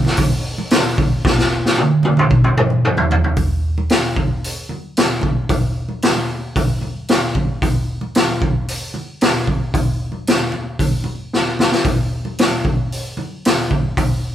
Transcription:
0.05 snare, low conga
0.17 kick, open hi-hat
0.58 high conga
0.70 snare, open hi-hat
0.97 kick, low conga
1.25 kick, snare
1.38 snare
1.66 snare
1.78 high tom
2.03 high tom, high conga, low conga
2.17 mid tom, low conga
2.30 kick, high conga
2.44 mid tom
2.57 mid tom, high conga
2.70 high conga
2.85 mid tom
2.97 floor tom, high conga
3.11 floor tom, low conga
3.24 floor tom
3.36 kick, open hi-hat
3.78 high conga
3.90 snare, open hi-hat
4.16 kick, low conga
4.44 open hi-hat
4.69 high conga, low conga
4.97 snare, open hi-hat
5.21 kick, high conga, low conga
5.49 kick, open hi-hat
5.89 high conga
6.02 snare, open hi-hat
6.15 high conga
6.56 kick, open hi-hat
6.81 high conga, low conga
7.08 snare, open hi-hat
7.35 kick, high conga, low conga
7.62 kick, open hi-hat
8.01 high conga
8.15 snare, open hi-hat
8.28 high conga
8.41 kick, low conga
8.68 open hi-hat
8.94 high conga, low conga
9.21 snare, open hi-hat
9.47 kick, high conga, low conga
9.74 kick, open hi-hat
10.12 high conga
10.27 snare, open hi-hat
10.41 high conga
10.52 low conga
10.79 kick, open hi-hat
11.04 high conga, low conga
11.33 snare
11.59 snare, high conga, low conga
11.72 snare
11.85 kick, open hi-hat
12.25 high conga
12.38 snare, open hi-hat
12.52 high conga
12.64 kick, low conga
12.92 open hi-hat
13.17 high conga, low conga
13.45 snare, open hi-hat
13.70 kick, high conga, low conga
13.97 kick, open hi-hat

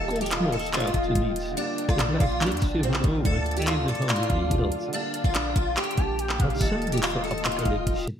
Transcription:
Already playing: D#1 D#3 G3 A#3 F4 A4 D#5 G5
0.11 closed hi-hat
0.16 closed hi-hat
0.21 G4, closed hi-hat
0.26 closed hi-hat
0.31 F4, clap, closed hi-hat
0.52 A4, closed hi-hat
0.59 closed hi-hat
0.66 closed hi-hat
0.73 F4, clap, closed hi-hat
0.80 closed hi-hat
0.87 closed hi-hat
0.94 D#1, kick, closed hi-hat
1.15 D#1, kick, closed hi-hat
1.36 closed hi-hat
1.51 D3 G3
1.57 A#3 D4 D5, closed hi-hat
1.63 F4
1.78 closed hi-hat
1.89 A#1 F4, kick, cross-stick
1.99 D4, cross-stick, clap, closed hi-hat
2.20 A#1 F4, kick, closed hi-hat
2.41 D4, clap, closed hi-hat
2.47 closed hi-hat
2.52 F2, closed hi-hat
2.57 closed hi-hat
2.62 A#1, kick, closed hi-hat
2.81 D3 G3 A#3 C4, closed hi-hat
2.86 F4
2.94 clap
3.04 A#1, kick, closed hi-hat
3.19 D3 F3
3.25 D2 A3 A4 D5 A5, kick, closed hi-hat
3.31 F4
3.46 closed hi-hat
3.51 closed hi-hat
3.57 G4, closed hi-hat
3.62 closed hi-hat
3.67 F4, clap, closed hi-hat
3.88 A4, closed hi-hat
3.95 closed hi-hat
4.02 closed hi-hat
4.09 F4, clap, closed hi-hat
4.16 closed hi-hat
4.23 closed hi-hat
4.30 D2, kick, closed hi-hat
4.48 D2 D3 F3 A3, kick, closed hi-hat
4.54 F4
4.72 closed hi-hat
4.88 D3 G3
4.93 A#3 D4 F5 G5, closed hi-hat
4.99 F4
5.14 closed hi-hat
5.24 A#1 F4, kick
5.35 D4, clap, closed hi-hat
5.56 A#1 F4, kick, closed hi-hat
5.77 G4, clap, closed hi-hat
5.84 closed hi-hat
5.91 closed hi-hat
5.95 A#1 D3 G3 A#3 A5, kick, closed hi-hat
6.01 F4
6.19 G5, closed hi-hat
6.29 clap
6.40 A#1 F5, kick, closed hi-hat, open hi-hat
6.50 closed hi-hat
6.55 D#3 G3
6.61 D#1 A#3 F4 A4 D#5, kick, closed hi-hat
6.66 F4
6.82 closed hi-hat
6.87 closed hi-hat
6.92 G4, closed hi-hat
6.98 closed hi-hat
7.02 F4, clap, closed hi-hat
7.24 A4, closed hi-hat
7.31 closed hi-hat
7.38 closed hi-hat
7.45 F4, clap, closed hi-hat
7.52 closed hi-hat
7.59 closed hi-hat
7.65 D#1, kick, closed hi-hat
7.87 D#1, kick, closed hi-hat

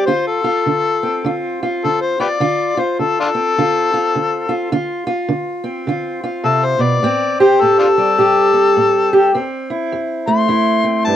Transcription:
Already playing: C4
0.06 D3 F4 C5
0.27 A4
0.44 F4
0.66 D3
1.03 C4
1.24 D3 F4
1.63 F4
1.84 D3 A4
2.01 C5
2.20 F4 G4 B4 D5
2.40 D3 F4
2.77 F4 C5
2.99 D3 A4
3.20 D4 F4 A4
3.35 C4
3.58 D3 F4
3.94 F4
4.15 D3
4.49 F4
4.72 D3 F4
5.07 F4
5.29 D3
5.64 C4
5.87 D3 F4
6.24 F4
6.44 C3 A4
6.64 C5
6.78 B2 D5
7.03 A2 C4
7.40 G4 C5
7.61 A2 A4
7.79 D4 F4 A4
7.98 G3
8.18 A2 G4
8.53 C4
8.77 A2
9.13 G4
9.34 F2 C4
9.70 E4
9.92 F2
10.28 A3 C6
10.48 F2 E4
10.84 C4
11.05 G2 A5

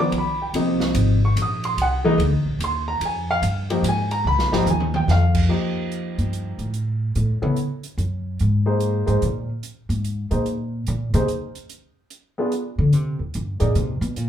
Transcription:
Already playing: D#2
0.00 D#3 F3 B3 D4 D6
0.12 B1, ride
0.18 B5
0.42 G5
0.53 C2 C3 F3 A#3 D#4, ride
0.80 snare
0.94 G#1, hi-hat pedal, ride
1.25 C#6
1.36 A#1, hi-hat pedal, ride
1.42 D#6
1.64 C6, ride
1.77 C2, ride
1.82 F#5
2.04 E3 G#3 A#3 D#4
2.18 D2, ride
2.32 C2
2.46 A#1
2.59 D#2, hi-hat pedal, ride
2.64 C6
2.88 A#5
3.00 F2, ride
3.05 G#5
3.31 F5
3.42 G2, hi-hat pedal, ride
3.70 F3 A#3 D#4 G4, ride
3.83 G#2, hi-hat pedal, ride
3.89 G#5
4.11 A#5, ride
4.25 C#2 B5
4.39 B1, snare
4.52 G#1 F3 A#3 D#4 G4 A#5, snare
4.66 D#2, hi-hat pedal, mid tom
4.70 G#5
4.80 mid tom
4.94 G5, mid tom
5.08 F2 F5, snare
5.35 kick, crash
5.49 F3 A#3 D#4 G4
5.92 closed hi-hat
6.18 G2, closed hi-hat
6.33 closed hi-hat
6.58 A2, closed hi-hat
6.74 closed hi-hat
7.15 A2, closed hi-hat
7.42 C#3 B3 E4 A4 C#5
7.56 closed hi-hat
7.83 closed hi-hat
7.98 F#2, closed hi-hat
8.39 G#2, closed hi-hat
8.66 A#3 D#4 G#4 C5
8.80 closed hi-hat
9.06 G#2 A#3 D#4 G#4 C5, closed hi-hat
9.22 A#2, closed hi-hat
9.63 closed hi-hat
9.89 G#2, closed hi-hat
10.04 closed hi-hat
10.31 A#2 A#3 D#4 G#4 C5, closed hi-hat
10.46 closed hi-hat
10.87 A#2, closed hi-hat
11.14 C3 A#3 D#4 G#4 C5, closed hi-hat
11.28 closed hi-hat
11.55 closed hi-hat
11.69 closed hi-hat
12.10 closed hi-hat
12.38 B3 D4 F4 G#4
12.52 closed hi-hat
12.78 D3
12.93 C3, closed hi-hat
13.19 D#2
13.34 G2, closed hi-hat
13.60 A#2 A#3 D#4 G#4 D5, closed hi-hat
13.75 C3, closed hi-hat
14.01 B2, closed hi-hat
14.16 A#2, closed hi-hat

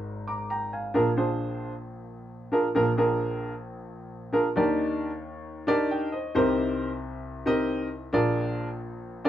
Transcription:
Already playing: G#1 G#2
0.28 A#5 D6
0.50 G5 A#5
0.73 F5 G#5
0.94 A#1 A#2 D4 F4 G#4 A#4
1.17 D4 F4 G#4 C5
2.52 D4 F4 G#4 A#4
2.75 A#1 A#2 D4 F4 G#4 A#4
2.97 D4 F4 G#4 A#4
4.33 D4 F4 G#4 A#4
4.56 D#2 D#3 D4 D#4 G4 A#4 D5
5.67 D4 D#4 G4 A#4 D5
5.91 D#5 G5
6.12 C5 D#5
6.35 C2 C3 C4 D#4 G4 A#4 C5
7.46 C4 D#4 G4 A#4 D#5
8.13 A#1 A#2 D4 F4 G#4 A#4 D5
9.25 D4 F4

